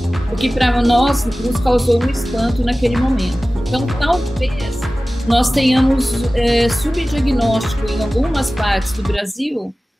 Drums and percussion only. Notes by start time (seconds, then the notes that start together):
0.04 closed hi-hat, shaker
0.14 kick, snare, clap, closed hi-hat, tambourine, shaker
0.28 shaker
0.37 open hi-hat, tambourine
0.51 closed hi-hat, shaker
0.61 kick, closed hi-hat, tambourine, shaker
0.75 clap, shaker
0.84 snare, open hi-hat, tambourine
0.98 closed hi-hat, shaker
1.08 kick, snare, clap, closed hi-hat, tambourine, shaker
1.22 shaker
1.32 open hi-hat, tambourine
1.44 snare, closed hi-hat, shaker
1.55 kick, closed hi-hat, tambourine, high woodblock, shaker
1.68 shaker
1.79 open hi-hat, tambourine
1.91 snare, closed hi-hat, shaker
2.02 kick, snare, clap, closed hi-hat, tambourine, shaker
2.15 shaker
2.25 open hi-hat, tambourine
2.38 closed hi-hat, open hi-hat, shaker
2.49 kick, closed hi-hat, tambourine, shaker
2.62 shaker
2.72 open hi-hat, tambourine
2.85 closed hi-hat, shaker
2.96 kick, snare, clap, closed hi-hat, tambourine, shaker
3.08 closed hi-hat, shaker
3.19 open hi-hat, tambourine
3.32 closed hi-hat, shaker
3.43 kick, closed hi-hat, tambourine, shaker
3.56 shaker
3.66 open hi-hat, tambourine
3.79 closed hi-hat, shaker
3.89 kick, snare, clap, closed hi-hat, tambourine, shaker
4.03 shaker
4.13 open hi-hat, tambourine
4.26 closed hi-hat, shaker
4.36 kick, closed hi-hat, tambourine, shaker
4.50 clap, shaker
4.60 snare, open hi-hat, tambourine
4.73 closed hi-hat, shaker
4.83 kick, snare, clap, closed hi-hat, tambourine, shaker
4.97 shaker
5.07 open hi-hat, tambourine
5.20 closed hi-hat, shaker
5.30 kick, closed hi-hat, tambourine, high woodblock, shaker
5.44 shaker
5.54 open hi-hat, tambourine
5.66 snare, closed hi-hat, shaker
5.77 kick, snare, clap, closed hi-hat, tambourine, shaker
5.90 shaker
6.00 open hi-hat, tambourine
6.13 closed hi-hat, open hi-hat, shaker
6.24 kick, closed hi-hat, tambourine, shaker
6.37 shaker
6.47 open hi-hat, tambourine
6.60 closed hi-hat, shaker
6.70 kick, snare, clap, closed hi-hat, tambourine, shaker
6.83 closed hi-hat, shaker
6.94 open hi-hat, tambourine
7.07 closed hi-hat, shaker
7.17 kick, closed hi-hat, tambourine, shaker
7.31 shaker
7.41 open hi-hat, tambourine
7.54 closed hi-hat, shaker
7.64 kick, snare, clap, closed hi-hat, tambourine, shaker
7.78 shaker
7.87 open hi-hat, tambourine
8.01 closed hi-hat, shaker
8.11 kick, closed hi-hat, tambourine, shaker
8.24 clap, high woodblock, shaker
8.34 snare, open hi-hat, tambourine
8.47 closed hi-hat, shaker
8.58 kick, snare, clap, closed hi-hat, tambourine, shaker
8.72 shaker
8.81 open hi-hat, tambourine
8.94 snare, closed hi-hat, shaker
9.05 kick, closed hi-hat, tambourine, high woodblock, shaker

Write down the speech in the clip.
o que para nós nos causou um espanto naquele momento. Então, talvez nós tenhamos é, subdiagnóstico em algumas partes do Brasil